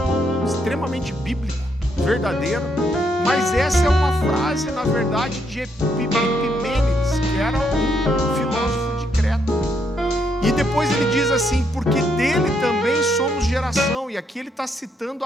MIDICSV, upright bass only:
0, 0, Header, 1, 3, 480
1, 0, Start_track
1, 0, Tempo, 477327
1, 65, Time_signature, 4, 2, 24, 8
1, 14028, End_track
2, 0, Start_track
2, 0, Title_t, "Upright bass"
2, 0, Program_c, 0, 32
2, 42, Note_on_c, 0, 41, 82
2, 975, Note_off_c, 0, 41, 0
2, 1017, Note_on_c, 0, 36, 67
2, 1944, Note_off_c, 0, 36, 0
2, 1979, Note_on_c, 0, 39, 81
2, 2905, Note_off_c, 0, 39, 0
2, 2943, Note_on_c, 0, 42, 75
2, 3547, Note_off_c, 0, 42, 0
2, 3579, Note_on_c, 0, 41, 57
2, 3733, Note_off_c, 0, 41, 0
2, 3750, Note_on_c, 0, 38, 69
2, 3899, Note_off_c, 0, 38, 0
2, 3906, Note_on_c, 0, 39, 81
2, 4675, Note_off_c, 0, 39, 0
2, 4858, Note_on_c, 0, 34, 76
2, 5785, Note_off_c, 0, 34, 0
2, 5823, Note_on_c, 0, 30, 79
2, 6747, Note_off_c, 0, 30, 0
2, 6784, Note_on_c, 0, 34, 80
2, 7707, Note_off_c, 0, 34, 0
2, 7751, Note_on_c, 0, 30, 80
2, 8197, Note_off_c, 0, 30, 0
2, 8226, Note_on_c, 0, 38, 68
2, 8674, Note_off_c, 0, 38, 0
2, 8707, Note_on_c, 0, 34, 79
2, 9155, Note_off_c, 0, 34, 0
2, 9183, Note_on_c, 0, 38, 74
2, 9632, Note_off_c, 0, 38, 0
2, 9664, Note_on_c, 0, 30, 82
2, 10585, Note_off_c, 0, 30, 0
2, 10625, Note_on_c, 0, 34, 81
2, 11546, Note_off_c, 0, 34, 0
2, 11586, Note_on_c, 0, 39, 78
2, 12506, Note_off_c, 0, 39, 0
2, 12549, Note_on_c, 0, 42, 80
2, 13467, Note_off_c, 0, 42, 0
2, 13495, Note_on_c, 0, 39, 85
2, 14028, Note_off_c, 0, 39, 0
2, 14028, End_track
3, 0, Start_track
3, 0, Title_t, "Muted upright bass strokes"
3, 4707, Note_on_c, 9, 29, 38
3, 4807, Note_off_c, 9, 29, 0
3, 14028, End_track
0, 0, End_of_file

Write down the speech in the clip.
extremamente bíblico, verdadeiro, mas essa é uma frase, na verdade, de Epimênides, que era um filósofo de Creta. E depois ele diz assim: porque dele também somos geração, e aqui ele está citando